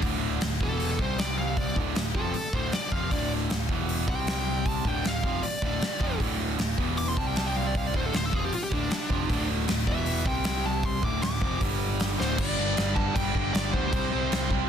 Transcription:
0.02 picked electric bass D1, overdriven electric guitar D2 A2 D3, kick, open hi-hat
0.41 picked electric bass D1, overdriven electric guitar D2 A2, snare, open hi-hat
0.61 picked electric bass E1, overdriven electric guitar E2 B2 E3, lead electric guitar A4, kick
0.80 open hi-hat
0.99 picked electric bass C2, overdriven electric guitar C3 G3 C4, lead electric guitar C5, kick
1.18 lead electric guitar D5, snare, open hi-hat
1.38 lead electric guitar F5
1.57 lead electric guitar D5, kick, open hi-hat
1.76 picked electric bass D1, overdriven electric guitar D2 A2 D3, kick
1.95 picked electric bass D1, overdriven electric guitar D2 A2, snare, open hi-hat
2.15 picked electric bass F1, overdriven electric guitar F2 C3 F3, lead electric guitar A4, kick
2.34 muted picked electric bass stroke, muted overdriven electric guitar stroke, open hi-hat
2.53 picked electric bass D1, overdriven electric guitar D2 A2 D3, lead electric guitar C5, kick
2.72 lead electric guitar D5, muted overdriven electric guitar stroke, muted picked electric bass stroke, snare, open hi-hat
2.92 picked electric bass F1, overdriven electric guitar F2 C3 F3, lead electric guitar F5, kick
3.11 picked electric bass D1, overdriven electric guitar D2 A2 D3, lead electric guitar D5, kick, open hi-hat
3.50 picked electric bass D1, overdriven electric guitar D2 A2, snare, open hi-hat
3.69 picked electric bass E1, overdriven electric guitar E2 B2 E3, kick
3.89 open hi-hat
4.07 picked electric bass C2, overdriven electric guitar C3 G3 C4, lead electric guitar G5, kick
4.27 snare, open hi-hat
4.66 lead electric guitar A5, kick, open hi-hat
4.85 picked electric bass D1, overdriven electric guitar D2 A2 D3, lead electric guitar G5, kick
5.04 picked electric bass D1, overdriven electric guitar D2 A2, lead electric guitar F5, snare, open hi-hat
5.23 picked electric bass F1, overdriven electric guitar F2 C3 F3, kick
5.43 lead electric guitar D5, muted overdriven electric guitar stroke, muted picked electric bass stroke, open hi-hat
5.62 picked electric bass D1, overdriven electric guitar D2 A2 D3, kick
5.81 muted overdriven electric guitar stroke, muted picked electric bass stroke, snare, open hi-hat
6.00 picked electric bass F1, overdriven electric guitar F2 C3 F3, kick
6.19 picked electric bass D1, overdriven electric guitar D2 A2 D3, kick, open hi-hat
6.58 picked electric bass D1, overdriven electric guitar D2 A2, snare, open hi-hat
6.78 picked electric bass E1, overdriven electric guitar E2 B2 E3, kick
6.97 lead electric guitar D6, open hi-hat
7.09 lead electric guitar C6
7.16 picked electric bass C2, overdriven electric guitar C3 G3 C4, lead electric guitar A5, kick
7.27 lead electric guitar G5
7.36 lead electric guitar A5, snare, open hi-hat
7.46 lead electric guitar G5
7.57 lead electric guitar F5
7.67 lead electric guitar D5
7.75 lead electric guitar F5, kick, open hi-hat
7.87 lead electric guitar D5
7.94 picked electric bass D1, overdriven electric guitar D2 A2 D3, lead electric guitar C5, kick
8.06 lead electric guitar A4
8.13 picked electric bass D1, overdriven electric guitar D2 A2, lead electric guitar C5, snare, open hi-hat
8.26 lead electric guitar A4
8.32 picked electric bass F1, overdriven electric guitar F2 C3 F3, lead electric guitar G#4, kick
8.45 lead electric guitar G4
8.52 lead electric guitar F4, muted overdriven electric guitar stroke, muted picked electric bass stroke, open hi-hat
8.64 lead electric guitar G4
8.71 picked electric bass D1, overdriven electric guitar D2 A2 D3, lead electric guitar D4, kick
8.90 muted overdriven electric guitar stroke, muted picked electric bass stroke, snare, open hi-hat
9.09 picked electric bass F1, overdriven electric guitar F2 C3 F3, kick
9.28 picked electric bass D1, overdriven electric guitar D2 A2 D3, kick, open hi-hat
9.68 picked electric bass D1, overdriven electric guitar D2 A2, snare, open hi-hat
9.87 picked electric bass E1, overdriven electric guitar E2 B2 E3, lead electric guitar E5, kick
10.06 open hi-hat
10.25 picked electric bass C2, overdriven electric guitar C3 G3 C4, lead electric guitar G5, kick
10.44 snare, open hi-hat
10.66 lead electric guitar A5
10.83 lead electric guitar C6, kick, open hi-hat
11.02 picked electric bass D1, overdriven electric guitar D2 A2 D3, lead electric guitar D6, kick
11.22 picked electric bass D1, overdriven electric guitar D2 A2, lead electric guitar D6, snare, open hi-hat
11.40 picked electric bass F1, overdriven electric guitar F2 C3 F3, kick
11.60 picked electric bass G1, overdriven electric guitar G2 D3 G3, kick, open hi-hat
12.00 snare, open hi-hat
12.19 picked electric bass D1, overdriven electric guitar D2 A2 D3, lead electric guitar C5, snare
12.38 picked electric bass G1, overdriven electric guitar G2 D3 G3, lead electric guitar D5, kick, crash
12.57 picked electric bass G1, overdriven electric guitar G2 D3 G3
12.75 picked electric bass G1, overdriven electric guitar G2 D3 G3, snare, crash
12.95 overdriven electric guitar G2 D3 G3, lead electric guitar A5, kick
13.14 picked electric bass G1, overdriven electric guitar G2 D3 G3, lead electric guitar G5, kick, crash
13.35 picked electric bass G1, overdriven electric guitar G2 D3 G3, kick
13.53 picked electric bass G1, overdriven electric guitar G2 D3 G3, lead electric guitar D5, snare, crash
13.73 picked electric bass D2, overdriven electric guitar G2 D3 G3, lead electric guitar C5, kick
13.92 picked electric bass C2, overdriven electric guitar C3 G3 C4, kick, crash
14.11 picked electric bass C2, overdriven electric guitar C3 G3 C4
14.30 picked electric bass C2, overdriven electric guitar C3 G3 C4, snare, crash
14.50 overdriven electric guitar C3 G3 C4, kick

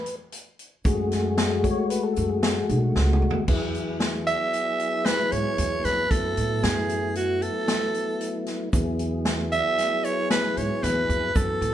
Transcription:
Already playing: tonewheel organ B4
0.06 closed hi-hat
0.32 closed hi-hat
0.59 closed hi-hat
0.84 upright bass F#2, tonewheel organ G#3 A3 F#4 G#4, kick, closed hi-hat, shaker
1.12 snare, closed hi-hat
1.38 snare, closed hi-hat, shaker
1.64 tonewheel organ C#5, kick, closed hi-hat, shaker
1.90 tonewheel organ B4, closed hi-hat
2.03 tonewheel organ A4
2.16 upright bass F#2, closed hi-hat, shaker
2.30 tonewheel organ G#4
2.43 snare, closed hi-hat, shaker
2.69 upright bass B1, closed hi-hat
2.96 upright bass C#2, snare
3.13 mid tom
3.22 upright bass D#2
3.31 floor tom
3.47 upright bass E2, tonewheel organ F#3 B3 E4 G#4, kick, crash
3.75 closed hi-hat
4.00 snare, closed hi-hat
4.27 soprano saxophone E5, closed hi-hat
4.53 closed hi-hat
4.80 closed hi-hat
5.06 soprano saxophone B4, snare, closed hi-hat
5.32 upright bass G#2, soprano saxophone C#5, closed hi-hat
5.58 upright bass E2, closed hi-hat
5.84 upright bass F2, soprano saxophone B4, snare, closed hi-hat
6.09 upright bass F#2, tonewheel organ F#3 A3 B3 E4, soprano saxophone A4, kick, closed hi-hat
6.37 upright bass A2, closed hi-hat
6.63 upright bass F#2, soprano saxophone G#4, snare, closed hi-hat
6.89 closed hi-hat
7.15 soprano saxophone F#4, closed hi-hat
7.42 soprano saxophone A4, closed hi-hat
7.68 snare, closed hi-hat
7.94 closed hi-hat
8.21 closed hi-hat
8.46 snare, closed hi-hat
8.72 upright bass E2, tonewheel organ F#3 B3 E4 G#4, kick, closed hi-hat, shaker
8.99 closed hi-hat
9.25 snare, closed hi-hat, shaker
9.52 soprano saxophone E5, closed hi-hat
9.78 snare, closed hi-hat
10.04 soprano saxophone C#5, closed hi-hat, shaker
10.30 soprano saxophone B4, snare, closed hi-hat
10.57 upright bass G#2, soprano saxophone C#5, closed hi-hat
10.83 upright bass E2, soprano saxophone B4, snare, closed hi-hat
11.09 upright bass F2, closed hi-hat, shaker
11.34 upright bass F#2, tonewheel organ E3 F#3 B3 A4, soprano saxophone A4, kick, closed hi-hat, shaker
11.61 upright bass A2, closed hi-hat

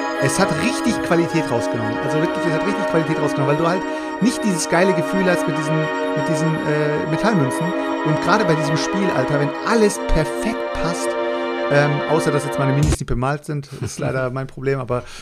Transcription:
Already playing: string section C#4 E4 G#4 B4 D#5, synth texture G#5
1.32 string section C#4 D#4 F#4 A#4 D#5, synth texture A#5
4.20 string section C#4 D#4 F#4 A#4 D#5
7.08 string section C#4 E4 G#4 B4 D#5
9.95 string section C4 F4 A#4 D5
12.83 detuned saw bass D#2, string section C#4 D#4 F#4 A#4 D#5, kick, closed hi-hat, crash, sub drop

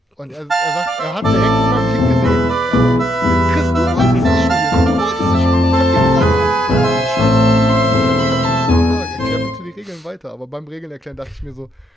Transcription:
0.50 bandoneon F5 A5
0.86 bandoneon D5 F5
0.99 bandoneon C5 E5
1.22 grand piano A1 A2 E3 A3 C4 A4, double bass A1, bandoneon A4 D5
1.75 bandoneon A4 C5
1.98 grand piano E1 E2 E3 A3 C4 A4, double bass E1
2.23 grand piano E2 E3 G#3 B3 G#4, double bass E2, bandoneon B4 E5
2.49 bandoneon B4 D5
2.73 grand piano B1 B2 E3 G#3 B3 G#4, double bass B1
2.99 bandoneon B4 E5
3.22 double bass E2, grand piano E2 E3 G3 B3
3.26 grand piano G4
3.74 bandoneon B4 E5
3.86 bandoneon D5 F5
3.97 grand piano B1 B2 E3 G3 B3 G4, double bass B1, bandoneon E5 G5
4.22 grand piano E2 E3 A3 C4 A4, double bass E2, bandoneon E5 A5
4.49 bandoneon F5 A5
4.72 grand piano E2 E3 A3 C4 A4, double bass E2
4.85 bandoneon D5 F5
4.97 bandoneon A4 D5
5.20 grand piano F2 F3 A3 C4 A4, double bass F2, violin A5
5.34 bandoneon E5
5.44 bandoneon D5
5.53 bandoneon C5
5.63 bandoneon D5
5.72 bandoneon A4 C5
5.96 grand piano C2 C3 F3 A3 C4 A4, double bass C2
6.20 grand piano E2 E3 G#3 B3 G#4, double bass E2, bandoneon G#4 B4, violin G#5
6.69 grand piano B1 B2 E3 G#3 B3 G#4, double bass B1, bandoneon B4 E5
6.76 bandoneon F5
6.84 bandoneon C5 E5
7.17 grand piano A1 A2 E3 A3 C4, double bass A1, violin A5
7.21 grand piano A4
7.69 violin C6
7.92 double bass E1, grand piano E1 E2 E3 A3 C4 A4
8.19 violin B5
8.44 violin A5
8.68 double bass E2, grand piano E2 E3 B3 D4 G#4, violin G#5
9.18 grand piano A1 C4 E4 A4, double bass A1, bandoneon C5, violin C6

